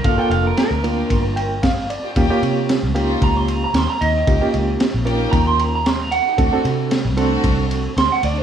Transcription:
<<
  \new Staff \with { instrumentName = "Clean electric guitar" } { \time 4/4 \key ees \lydian \tempo 4 = 114 f''16 g''16 f''16 bes'16 bes'2 r4 | r2 bes''16 c'''16 bes''16 bes''16 c'''16 bes''16 ees''8~ | ees''8 r4. bes''16 c'''16 bes''16 bes''16 c'''16 bes''16 fis''8~ | fis''8 r2 r8 c'''16 fis''16 d''16 c''16 | }
  \new Staff \with { instrumentName = "Reed electric piano" } { \time 4/4 \key ees \lydian << { r2 r8 g''8 f''8 d''8 | r1 | r1 | r1 | } \\ { <bes d' f' a'>16 <bes d' f' a'>8. r8 <bes d' f' bes'>4. r4 | <bes des' f' g'>16 <bes f' g' des''>8. r8 <bes des' f' g'>4. r4 | <bes des' f' g'>16 <bes des' f' g'>8. r8 <bes des' f' bes'>4. r4 | <c' d' fis' a'>16 <c' d' fis' a'>8. r8 <c' d' fis' a'>4. r4 | } >> }
  \new Staff \with { instrumentName = "String section" } { \time 4/4 \key ees \lydian <bes d' f' g'>8. r8. <bes d' f' g'>4 r4 r16 <f' g'>16 | <bes des' ees' g'>8. r8. <bes des' ees' f'>4 r4 r16 <ees' g'>16 | <bes des' ees' g'>8. r8. <bes des' ees' g'>4 r4 r16 <ees' g'>16 | <a c' d' fis'>8. r8. <a c' d' fis'>4 r4 r16 <d' a'>16 | }
  \new Staff \with { instrumentName = "Fingered electric bass" } { \clef bass \time 4/4 \key ees \lydian g,,16 r16 f,,8 r16 d,8. g,,2 | ees,16 r16 c8. des,8. des,4 ees,16 r16 ees,8 | des,16 r16 des,8 r16 bes,,8. ees,2 | d,16 r16 c8. c,8. c,4 d,16 r16 d,8 | }
  \new DrumStaff \with { instrumentName = "Drums" } \drummode { \time 4/4 <bd cymr>8 cymr8 <cymr sn>8 cymr8 <bd cymr>8 cymr8 <bd cymr sn>8 cymr8 | <bd cymr>8 cymr8 <cymr sn>8 cymr8 <bd cymr>8 cymr8 <cymr sn>8 cymr8 | <bd cymr>8 cymr8 <cymr sn>8 cymr8 <bd cymr>8 cymr8 <cymr sn>8 cymr8 | <bd cymr>8 cymr8 <cymr sn>8 cymr8 <bd cymr>8 cymr8 <cymr sn>8 cymr8 | }
>>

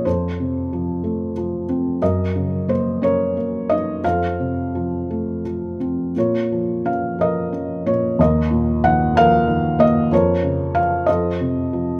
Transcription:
<<
  \new Staff \with { instrumentName = "Felt piano" } { \time 6/8 \key bes \minor \tempo 4. = 61 << { c''2 r4 | ees''4 c''8 des''4 ees''8 | f''2 r4 | des''4 f''8 ees''4 des''8 |
ees''4 ges''8 f''4 ees''8 | des''4 f''8 ees''4. | } \\ { <f' a'>2 r4 | bes'4. bes'4. | <a' c''>2 r4 | <f' bes'>4. bes'4. |
bes'4. bes'4. | <f' bes'>4. <a' c''>4. | } >> }
  \new Staff \with { instrumentName = "Felt piano" } { \clef bass \time 6/8 \key bes \minor f,8 c8 f8 a8 f8 c'8 | ges,8 des8 bes8 des'8 bes8 ees'8 | f,8 c8 f8 a8 f8 c'8 | bes,8 f8 des'8 f8 des'8 bes,8 |
ees,8 bes,8 ees8 f8 ees8 bes8 | f,8 des8 f8 f,8 c8 f8 | }
>>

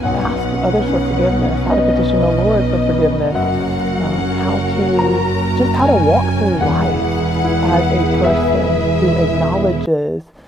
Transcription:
<<
  \new Staff \with { instrumentName = "Violin section" } { \time 4/4 \key b \major \tempo 4 = 73 fis''2 dis''2 | fis''2 ais''4 gis''4 | fis''2 e''2 | }
  \new Staff \with { instrumentName = "Violin section" } { \time 4/4 \key b \major b'1 | ais'1 | b'1 | }
  \new Staff \with { instrumentName = "Grand piano" } { \time 4/4 \key b \major << { fis''2 dis''2 | fis''2 ais''4 gis''4 | fis''2 e''2 | } \\ { b,,4 cis'4 <dis' b'>2 | fis,4 cis'4 <fis' ais'>2 | e,4 e'4 <gis' b'>2 | } >> }
  \new Staff \with { instrumentName = "Viola section" } { \time 4/4 \key b \major <cis' dis'>1 | <cis' fis'>1 | <e' gis'>1 | }
  \new Staff \with { instrumentName = "Cello section" } { \clef bass \time 4/4 \key b \major b,1 | fis,1 | e,1 | }
  \new Staff \with { instrumentName = "Double bass section" } { \clef bass \time 4/4 \key b \major b,,1 | fis,,1 | e,,1 | }
>>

